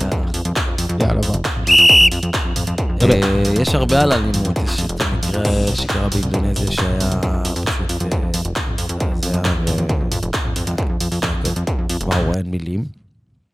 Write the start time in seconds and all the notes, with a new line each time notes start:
0.00 C2, closed hi-hat
0.12 kick, closed hi-hat
0.23 F2
0.34 F2, open hi-hat
0.45 F2, closed hi-hat
0.56 kick, clap, closed hi-hat
0.67 F2
0.78 F2, open hi-hat
0.89 F2, closed hi-hat
1.01 kick, closed hi-hat
1.11 F2
1.23 F2, open hi-hat
1.34 F1, closed hi-hat
1.45 kick, clap, closed hi-hat
1.56 F2, mid tom
1.67 F2, open hi-hat
1.78 F2, closed hi-hat
1.89 kick, closed hi-hat
2.00 F2
2.12 F2, open hi-hat
2.23 F2, closed hi-hat
2.34 kick, clap, closed hi-hat
2.45 F2
2.56 F2, open hi-hat, mid tom
2.67 F2, closed hi-hat
2.78 kick, closed hi-hat
2.89 F2
3.00 F2, open hi-hat, mid tom
3.11 F1, closed hi-hat
3.23 kick, clap, closed hi-hat
3.34 F2, mid tom
3.45 F2, open hi-hat
3.56 F2, closed hi-hat
3.67 kick, closed hi-hat
3.78 F2
3.89 F2, open hi-hat
4.00 F2, closed hi-hat
4.12 kick, clap, closed hi-hat
4.23 F2
4.34 F2, open hi-hat, mid tom
4.45 F2, closed hi-hat
4.56 kick, closed hi-hat
4.67 F2, clap
4.78 F2, open hi-hat
4.89 F1, closed hi-hat
5.01 kick, clap, closed hi-hat
5.11 F2, mid tom
5.22 F2, open hi-hat
5.34 F2, closed hi-hat
5.45 kick, closed hi-hat, crash
5.56 C2
5.67 C2, open hi-hat
5.78 C2, closed hi-hat
5.89 kick, clap, closed hi-hat
6.00 C2
6.12 C2, open hi-hat, mid tom
6.23 C2, closed hi-hat
6.34 kick, closed hi-hat
6.45 C2
6.56 C2, open hi-hat, mid tom
6.67 G1, closed hi-hat
6.78 kick, clap, closed hi-hat
6.89 C2, mid tom
7.00 C2, open hi-hat
7.11 C2, closed hi-hat
7.23 kick, closed hi-hat
7.34 F2
7.45 F2, open hi-hat
7.56 F2, open hi-hat
7.67 kick, clap, closed hi-hat
7.78 F2
7.89 F2, open hi-hat
8.00 F2, closed hi-hat
8.12 kick, closed hi-hat
8.23 F2
8.34 F2, open hi-hat
8.45 F1, closed hi-hat
8.56 kick, clap, closed hi-hat
8.67 F2, mid tom
8.78 F2, open hi-hat
8.89 F2, closed hi-hat
9.00 kick, closed hi-hat
9.11 F2
9.23 F2, open hi-hat
9.34 F2, closed hi-hat
9.45 kick, clap, closed hi-hat
9.56 F2
9.67 F2, open hi-hat, mid tom
9.78 F2, closed hi-hat
9.89 kick, closed hi-hat
10.00 F2
10.11 F2, open hi-hat, mid tom
10.23 F1, closed hi-hat
10.34 kick, clap, closed hi-hat
10.45 F2, mid tom
10.56 F2, open hi-hat
10.67 F2, closed hi-hat
10.78 kick, closed hi-hat
10.89 F2
11.00 F2, open hi-hat
11.12 F2, open hi-hat
11.23 kick, clap, closed hi-hat
11.34 F2
11.45 F2, open hi-hat
11.56 F2, closed hi-hat
11.67 kick, closed hi-hat
11.78 F2
11.89 F2, open hi-hat
12.01 F1, closed hi-hat
12.12 kick, clap, closed hi-hat
12.23 F2, mid tom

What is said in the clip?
יאללה, החלטות דבר. יאללה, בר. דבר. אה, יש הרבה על אלימות, יש את המקרה שקרה באינדונזיה שהיה פשוט אה, מזעזע, ואתה יודע, כ- וואו, אין מילים.